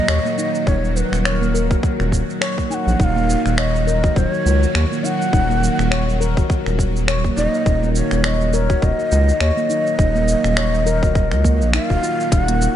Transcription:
0.00 12.32 A#2 medium
0.00 12.31 D#3 medium
0.00 12.32 F#3 medium
0.00 12.32 F#4 medium
0.00 0.69 D#5 loud
0.08 0.19 D#2 medium
0.08 0.24 C#5 medium
0.08 finger snap loud
0.08 shaker soft
0.25 0.32 A#3 medium
0.25 shaker soft
0.38 0.66 D#4 medium
0.38 shaker medium
0.55 shaker soft
0.67 1.03 D#1 loud
0.67 0.76 D#4 medium
0.67 0.98 C#5 loud
0.67 kick loud
0.67 shaker soft
0.85 shaker soft
0.96 1.26 B4 medium
0.96 shaker medium
1.12 1.76 D#1 medium
1.12 finger snap soft
1.12 shaker soft
1.25 1.31 B4 medium
1.25 1.41 C#5 medium
1.25 finger snap medium
1.25 shaker soft
1.30 1.84 A#4 medium
1.42 1.49 A#3 medium
1.42 shaker soft
1.54 1.70 A#4 medium
1.54 shaker medium
1.71 2.27 F#4 medium
1.71 kick loud
1.71 shaker soft
1.83 kick loud
1.83 shaker soft
2.00 2.12 D#1 medium
2.00 finger snap soft
2.00 shaker soft
2.12 2.23 D#1 loud
2.12 kick medium
2.12 shaker medium
2.30 shaker soft
2.41 2.57 C#5 medium
2.41 finger snap loud
2.41 shaker soft
2.58 2.65 A#3 medium
2.58 kick medium
2.58 shaker soft
2.70 2.98 D#4 medium
2.70 3.00 F#5 loud
2.70 2.75 G#5 medium
2.70 shaker medium
2.87 2.95 A#1 medium
2.87 shaker soft
2.99 3.36 D#1 medium
2.99 3.09 D#4 medium
2.99 3.05 F#5 loud
2.99 kick loud
2.99 shaker soft
3.04 3.59 F5 loud
3.16 3.23 A#3 medium
3.16 shaker soft
3.30 shaker medium
3.46 4.09 D#1 medium
3.46 finger snap soft
3.46 shaker soft
3.58 3.74 C#5 medium
3.58 4.18 D#5 loud
3.58 finger snap medium
3.58 shaker soft
3.76 shaker soft
3.87 4.03 A#4 medium
3.87 shaker medium
4.04 4.60 F#4 medium
4.04 kick loud
4.04 shaker soft
4.16 4.27 D#1 medium
4.16 4.27 C5 loud
4.16 kick loud
4.16 shaker soft
4.27 5.06 C#5 loud
4.34 shaker soft
4.46 4.66 C#2 loud
4.46 shaker medium
4.63 shaker soft
4.75 4.86 D#2 medium
4.75 4.90 C#5 medium
4.75 finger snap medium
4.75 shaker soft
4.92 4.99 A#3 medium
4.92 shaker soft
5.04 5.32 D#4 medium
5.04 6.21 F#5 loud
5.04 shaker medium
5.22 shaker soft
5.33 5.69 D#1 loud
5.33 5.42 D#4 medium
5.33 kick loud
5.33 shaker soft
5.49 5.57 A#3 medium
5.49 shaker soft
5.64 shaker medium
5.79 6.43 D#1 medium
5.79 finger snap soft
5.79 shaker soft
5.91 6.07 C#5 medium
5.91 finger snap medium
5.91 shaker soft
6.09 shaker soft
6.21 6.36 A#4 medium
6.21 shaker medium
6.37 6.93 F#4 medium
6.37 kick loud
6.37 shaker soft
6.50 kick loud
6.50 shaker soft
6.66 7.30 D#1 medium
6.66 finger snap soft
6.66 shaker soft
6.79 kick medium
6.79 shaker medium
6.96 shaker soft
7.08 7.23 C#5 medium
7.08 finger snap medium
7.08 shaker soft
7.24 7.32 A#3 medium
7.24 kick medium
7.24 shaker soft
7.37 7.48 D#1 loud
7.37 7.65 D#4 medium
7.37 7.91 D#5 loud
7.37 shaker medium
7.54 shaker soft
7.66 8.02 D#1 medium
7.66 7.75 D#4 medium
7.66 kick loud
7.66 shaker soft
7.82 7.90 A#3 medium
7.82 shaker soft
7.96 8.27 C#5 medium
7.96 shaker medium
8.11 8.76 D#1 medium
8.11 finger snap soft
8.11 shaker soft
8.24 8.40 C#5 medium
8.24 8.56 D#5 loud
8.24 finger snap medium
8.24 shaker soft
8.41 shaker soft
8.53 8.69 A#4 medium
8.53 8.85 C#5 loud
8.53 shaker medium
8.70 9.27 F#4 medium
8.70 kick medium
8.70 shaker soft
8.82 8.93 D#1 loud
8.82 11.74 D#5 loud
8.82 kick medium
8.82 shaker soft
8.99 shaker soft
9.12 9.32 C#2 medium
9.12 shaker medium
9.29 shaker soft
9.40 9.51 D#2 medium
9.40 9.56 C#5 medium
9.40 finger snap medium
9.40 shaker soft
9.57 9.64 A#3 medium
9.57 shaker soft
9.70 9.98 D#4 medium
9.70 shaker medium
9.87 shaker soft
9.99 10.35 D#1 loud
9.99 10.08 D#4 medium
9.99 kick loud
9.99 shaker soft
10.15 10.22 A#3 medium
10.15 shaker soft
10.28 shaker medium
10.44 11.34 D#1 medium
10.44 finger snap soft
10.44 shaker soft
10.57 10.73 C#5 medium
10.57 finger snap loud
10.57 shaker soft
10.75 shaker soft
10.86 11.02 A#4 medium
10.86 shaker medium
11.03 11.60 F#4 medium
11.03 kick loud
11.03 shaker soft
11.15 kick loud
11.15 shaker soft
11.32 11.63 C#2 medium
11.32 finger snap soft
11.32 shaker soft
11.44 11.54 A#3 medium
11.44 kick medium
11.44 shaker medium
11.61 11.79 A#1 medium
11.61 shaker soft
11.73 11.89 D#4 medium
11.73 12.32 F5 loud
11.73 finger snap loud
11.73 shaker soft
11.90 11.98 D#1 medium
11.90 12.02 F#4 medium
11.90 kick medium
11.90 shaker soft
12.03 12.18 F4 medium
12.03 shaker medium
12.20 shaker soft
12.32 12.68 D#1 medium
12.32 12.41 D#4 medium
12.32 12.43 F5 loud
12.32 kick loud
12.32 closed hi-hat medium
12.32 shaker soft
12.43 12.75 F#5 loud
12.48 12.56 A#3 medium
12.48 closed hi-hat soft
12.62 shaker medium

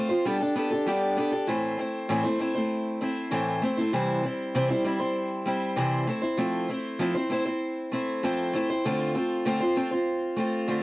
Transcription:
0.09 0.26 C4 soft
0.09 0.26 F4 medium
0.09 0.25 C5 medium
0.25 0.41 G3 medium
0.25 0.41 B3 medium
0.25 0.41 D4 medium
0.25 0.40 G4 medium
0.25 0.39 A4 medium
0.40 0.55 D4 soft
0.40 0.56 G4 medium
0.40 0.55 A4 medium
0.56 0.71 B3 medium
0.56 0.72 D4 medium
0.56 0.71 G4 medium
0.56 0.69 A4 medium
0.70 0.86 D4 soft
0.70 0.87 G4 medium
0.70 0.86 A4 medium
0.86 1.17 G3 medium
0.86 1.15 B3 medium
0.86 1.16 D4 medium
0.86 1.17 G4 medium
0.86 1.18 A4 loud
1.17 1.32 B3 medium
1.17 1.33 D4 medium
1.17 1.32 G4 medium
1.17 1.30 A4 medium
1.32 1.48 D4 soft
1.32 1.48 G4 soft
1.32 1.47 A4 medium
1.47 1.78 A2 medium
1.47 1.78 E3 medium
1.47 1.76 A3 medium
1.47 1.77 C4 medium
1.47 1.78 E4 medium
1.47 1.79 C5 medium
1.78 2.09 A3 medium
1.78 2.09 C4 medium
1.78 2.10 E4 medium
1.78 2.10 C5 medium
2.09 2.24 A2 medium
2.09 2.25 E3 medium
2.09 2.25 A3 medium
2.09 2.24 C4 medium
2.09 2.24 E4 medium
2.09 2.23 C5 medium
2.24 2.38 A3 soft
2.24 2.39 C4 medium
2.24 2.40 E4 medium
2.24 2.39 C5 medium
2.39 2.55 A3 medium
2.39 2.55 C4 medium
2.39 2.55 E4 medium
2.39 2.54 C5 medium
2.55 3.00 A3 soft
2.55 3.01 C4 soft
2.55 3.01 E4 soft
2.55 3.01 C5 soft
3.01 3.31 A3 medium
3.01 3.31 C4 medium
3.01 3.32 E4 medium
3.01 3.32 C5 medium
3.31 3.62 A2 medium
3.31 3.62 E3 medium
3.31 3.61 A3 medium
3.31 3.62 C4 medium
3.31 3.63 E4 medium
3.31 3.63 C5 medium
3.62 3.78 A3 medium
3.62 3.78 C4 medium
3.62 3.77 E4 medium
3.62 3.76 C5 medium
3.77 3.93 A3 medium
3.77 3.93 C4 soft
3.77 3.93 E4 medium
3.77 3.93 C5 medium
3.93 4.24 C3 medium
3.93 4.24 E3 medium
3.93 4.22 G3 medium
3.93 4.23 C4 medium
3.93 4.24 E4 medium
3.93 4.25 C5 medium
4.23 4.54 G3 medium
4.23 4.54 C4 medium
4.23 4.55 E4 medium
4.23 4.55 C5 medium
4.55 4.70 C3 medium
4.55 4.70 E3 medium
4.55 4.70 G3 medium
4.55 4.70 C4 loud
4.55 4.69 E4 loud
4.55 4.68 C5 medium
4.69 4.83 G3 soft
4.69 4.84 C4 medium
4.69 4.85 E4 medium
4.69 4.85 C5 medium
4.84 5.00 G3 medium
4.84 5.00 C4 medium
4.84 5.00 E4 medium
4.84 4.98 C5 medium
5.00 5.44 G3 soft
5.00 5.45 C4 soft
5.00 5.46 E4 medium
5.00 5.46 C5 medium
5.45 5.76 G3 medium
5.45 5.77 C4 medium
5.45 5.77 E4 medium
5.45 5.77 C5 medium
5.76 6.07 C3 medium
5.76 6.08 E3 medium
5.76 6.07 G3 medium
5.76 6.07 C4 loud
5.76 6.08 E4 medium
5.76 6.08 C5 loud
6.07 6.23 A3 medium
6.07 6.23 C4 medium
6.07 6.22 E4 medium
6.07 6.21 C5 medium
6.22 6.38 C4 soft
6.22 6.38 E4 medium
6.22 6.38 C5 medium
6.37 6.69 F3 medium
6.37 6.67 A3 medium
6.37 6.69 C4 medium
6.37 6.69 E4 medium
6.37 6.70 C5 medium
6.68 6.99 A3 medium
6.68 6.99 C4 medium
6.68 7.00 E4 medium
6.68 7.00 C5 medium
6.99 7.15 F3 medium
6.99 7.15 A3 medium
6.99 7.15 C4 medium
6.99 7.15 E4 loud
6.99 7.13 C5 loud
7.15 7.29 C4 soft
7.15 7.31 E4 medium
7.15 7.30 C5 medium
7.30 7.45 A3 medium
7.30 7.46 C4 medium
7.30 7.46 E4 medium
7.30 7.44 C5 medium
7.46 7.92 C4 soft
7.46 7.92 E4 soft
7.46 7.92 C5 medium
7.91 8.22 A3 medium
7.91 8.23 C4 medium
7.91 8.23 E4 medium
7.91 8.24 C5 medium
8.23 8.53 F3 medium
8.23 8.52 A3 medium
8.23 8.53 C4 loud
8.23 8.54 E4 loud
8.23 8.54 C5 medium
8.53 8.69 A3 medium
8.53 8.69 C4 medium
8.53 8.70 E4 medium
8.53 8.68 C5 medium
8.70 8.85 C4 medium
8.70 8.85 E4 medium
8.70 8.84 C5 medium
8.85 9.15 D3 medium
8.85 9.13 A3 medium
8.85 9.14 C4 medium
8.85 9.15 F4 medium
8.85 9.16 C5 medium
9.15 9.45 A3 medium
9.15 9.45 C4 medium
9.15 9.46 F4 medium
9.15 9.46 C5 medium
9.45 9.61 D3 medium
9.45 9.61 A3 medium
9.45 9.61 C4 medium
9.45 9.61 F4 medium
9.45 9.59 C5 loud
9.60 9.76 C4 soft
9.60 9.77 F4 medium
9.60 9.76 C5 medium
9.76 9.91 A3 medium
9.76 9.92 C4 medium
9.76 9.91 F4 medium
9.76 9.90 C5 medium
9.91 10.37 C4 soft
9.91 10.38 F4 medium
9.91 10.37 C5 soft
10.36 10.67 A3 medium
10.36 10.68 C4 medium
10.36 10.68 F4 medium
10.36 10.68 C5 medium
10.68 10.82 D3 medium
10.68 10.82 A3 medium
10.68 10.82 C4 medium
10.68 10.82 F4 medium
10.68 10.82 C5 medium

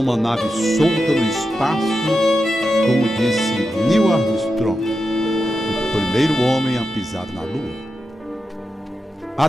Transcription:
0.36 0.42 D5 medium
0.40 0.78 A2 medium
0.40 0.77 E3 medium
0.40 0.78 A3 medium
0.40 0.79 C#4 medium
0.40 0.80 E4 medium
0.40 0.60 C#5 medium
0.61 0.77 B4 medium
0.77 0.95 E3 soft
0.77 0.95 A3 medium
0.77 0.94 C#4 soft
0.77 0.94 E4 medium
0.77 0.98 A4 medium
0.95 1.34 A2 medium
0.95 1.50 E3 medium
0.95 1.35 A3 medium
0.95 1.33 C#4 medium
0.95 1.32 E4 medium
0.95 1.18 B4 medium
1.16 1.36 A4 medium
1.33 1.50 A3 soft
1.33 1.51 C#4 soft
1.33 1.51 E4 soft
1.33 1.51 G4 medium
1.50 1.88 A2 medium
1.50 1.86 E3 medium
1.50 1.88 A3 medium
1.50 1.88 C#4 medium
1.50 1.90 E4 medium
1.50 1.73 F#4 medium
1.72 1.91 G4 medium
1.86 2.05 E3 soft
1.86 2.04 A3 soft
1.86 2.04 C#4 soft
1.86 2.03 E4 medium
1.86 2.09 A4 medium
2.04 2.43 A2 soft
2.04 2.60 E3 medium
2.04 2.45 A3 medium
2.04 2.43 C#4 medium
2.04 2.42 E4 medium
2.04 2.44 C#5 loud
2.42 2.59 A3 soft
2.42 2.61 C#4 soft
2.42 2.60 E4 soft
2.42 2.64 E5 medium
2.60 2.97 D2 medium
2.60 2.98 A2 medium
2.60 2.96 F#3 medium
2.60 2.98 A3 medium
2.60 2.98 D4 medium
2.60 3.00 E4 medium
2.60 2.85 C#5 medium
2.83 2.99 B4 medium
2.97 3.15 F#3 medium
2.97 3.16 A3 soft
2.97 3.15 D4 soft
2.97 3.14 E4 soft
3.01 3.19 A4 medium
3.15 3.54 D2 medium
3.15 3.54 A2 medium
3.15 3.54 F#3 medium
3.15 3.55 A3 medium
3.15 3.53 D4 medium
3.15 3.53 E4 medium
3.15 3.39 B4 loud
3.37 3.58 A4 medium
3.53 3.71 F#3 soft
3.53 3.71 A3 soft
3.53 3.71 D4 soft
3.53 3.71 E4 soft
3.53 3.72 B4 medium
3.71 4.08 A2 medium
3.71 4.08 E3 medium
3.71 4.09 A3 medium
3.71 4.10 C#4 medium
3.71 4.11 E4 medium
3.71 4.44 C#5 medium
4.08 4.26 E3 soft
4.08 4.26 A3 soft
4.08 4.26 C#4 soft
4.08 4.25 E4 soft
4.26 4.64 A2 medium
4.26 4.82 E3 medium
4.26 4.67 A3 medium
4.26 4.65 C#4 medium
4.26 4.63 E4 medium
4.64 4.83 A3 soft
4.64 4.82 C#4 soft
4.64 4.81 E4 soft
4.79 8.29 A2 medium
4.79 8.33 E3 medium
4.79 7.79 A4 medium
4.86 8.36 A3 medium
4.86 8.38 C#4 medium
4.91 8.41 E4 medium

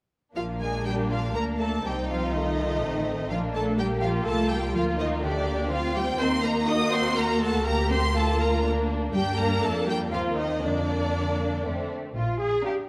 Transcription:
0.36 1.31 A#1 soft
0.36 0.59 F3 soft
0.36 1.31 A#3 soft
0.36 1.80 D4 soft
0.36 0.44 F4 soft
0.36 0.44 F5 soft
0.60 0.85 G#3 soft
0.60 0.85 G#4 soft
0.60 0.85 G#5 soft
0.85 1.10 G3 soft
0.85 1.10 G4 soft
0.85 0.94 G5 soft
1.10 1.35 F3 soft
1.10 1.18 F4 soft
1.10 1.35 F5 soft
1.34 1.84 D2 soft
1.34 1.83 A#3 soft
1.34 1.59 A#3 soft
1.34 1.43 A#4 soft
1.34 1.42 A#5 soft
1.59 1.84 A3 soft
1.59 1.84 A4 soft
1.59 1.84 A5 soft
1.84 2.82 C2 soft
1.84 1.92 G3 soft
1.84 2.33 C4 soft
1.84 2.33 D#4 soft
1.84 1.93 G4 soft
1.84 2.09 G5 soft
2.08 2.33 F3 soft
2.08 2.34 F4 soft
2.08 2.33 F5 soft
2.33 3.30 D#3 soft
2.33 3.30 A3 soft
2.33 3.31 D#4 soft
2.33 2.57 F4 soft
2.33 3.30 D#5 medium
2.58 2.82 F4 soft
2.82 3.30 A1 soft
2.82 3.30 C4 soft
3.30 4.24 A#1 soft
3.30 3.38 F3 soft
3.30 3.77 A#3 soft
3.30 3.78 D4 soft
3.30 3.39 F4 soft
3.30 3.38 F5 soft
3.54 3.78 A3 soft
3.54 3.78 A4 soft
3.54 3.63 A5 medium
3.78 4.02 G3 soft
3.78 4.72 A#3 soft
3.78 3.86 G4 soft
3.78 4.26 G4 soft
3.78 3.86 G5 soft
4.02 4.26 F3 soft
4.02 4.26 F4 soft
4.02 4.10 F5 medium
4.25 4.73 C2 soft
4.25 4.50 A3 soft
4.25 4.72 F4 soft
4.25 4.50 A4 medium
4.25 4.50 A5 medium
4.50 4.74 G3 soft
4.50 4.75 G4 soft
4.50 4.75 G5 medium
4.73 6.20 D2 soft
4.73 4.98 F3 soft
4.73 5.21 A#3 soft
4.73 5.21 F4 soft
4.73 4.98 F4 soft
4.73 4.83 F5 medium
4.97 5.22 D#3 soft
4.97 5.23 D#4 soft
4.97 5.07 D#5 medium
5.22 5.71 D3 soft
5.22 5.47 A3 soft
5.22 5.70 D4 soft
5.22 5.71 G4 soft
5.22 5.70 D5 medium
5.45 5.70 A#3 soft
5.70 5.79 F3 soft
5.70 6.18 C4 soft
5.70 6.19 F4 soft
5.70 5.95 F4 medium
5.70 5.95 F5 medium
5.95 6.03 G3 medium
5.95 6.03 G4 soft
5.95 6.20 G5 medium
6.19 7.62 D#2 medium
6.19 7.63 A#3 medium
6.19 6.43 C4 medium
6.19 6.67 D#4 medium
6.19 6.27 C5 medium
6.19 6.44 C6 medium
6.43 6.51 A#3 soft
6.43 6.51 A#4 soft
6.43 6.68 A#5 medium
6.67 6.76 D#4 medium
6.67 7.65 F#4 medium
6.67 6.91 D#5 medium
6.67 6.92 D#6 medium
6.92 7.16 C4 medium
6.92 7.17 C5 medium
6.92 7.17 C6 medium
7.16 7.41 A#3 soft
7.16 7.40 A#4 soft
7.16 7.42 A#5 medium
7.41 7.65 A3 medium
7.41 7.65 A4 medium
7.41 7.66 A5 medium
7.64 9.09 D2 medium
7.64 8.61 A#3 soft
7.64 7.73 A#3 medium
7.64 8.14 G4 medium
7.64 7.90 A#4 medium
7.64 7.91 A#5 medium
7.90 7.98 C4 medium
7.90 7.98 C5 medium
7.90 8.15 C6 medium
8.14 8.38 A3 soft
8.14 8.64 F4 soft
8.14 8.39 A4 medium
8.14 8.41 A5 medium
8.39 8.63 A#3 soft
8.39 8.64 A#4 soft
8.39 8.65 A#5 medium
8.63 9.11 A#3 soft
8.63 9.11 D4 soft
9.12 9.58 G2 medium
9.12 9.20 G3 soft
9.12 10.07 A#3 medium
9.12 10.07 D4 medium
9.12 9.36 G4 medium
9.12 9.36 G5 medium
9.37 9.61 A#3 medium
9.37 9.61 A#4 medium
9.37 9.62 A#5 medium
9.61 10.11 F2 soft
9.61 9.70 A3 soft
9.61 9.86 A4 medium
9.61 9.87 A5 medium
9.86 10.11 G3 soft
9.86 9.94 G4 soft
9.86 9.97 G5 medium
10.11 10.63 D#2 soft
10.11 10.37 F3 soft
10.11 10.61 A#3 soft
10.11 10.61 C4 soft
10.11 10.36 F4 medium
10.11 10.22 F5 medium
10.37 10.63 D#3 soft
10.37 10.62 D#4 soft
10.37 10.63 D#5 medium
10.62 11.64 F2 soft
10.62 11.91 D3 soft
10.62 11.63 A#3 soft
10.62 11.88 D4 soft
10.62 11.65 D4 soft
10.62 11.91 D5 medium
11.65 11.74 F2 soft
11.65 11.95 A3 soft
11.65 11.95 C4 soft
12.16 12.54 A#1 medium
12.16 12.39 F4 medium
12.41 12.64 G#4 medium
12.64 12.89 D4 soft
12.64 12.73 G4 medium
12.64 12.89 F5 medium
12.64 12.89 A#5 medium

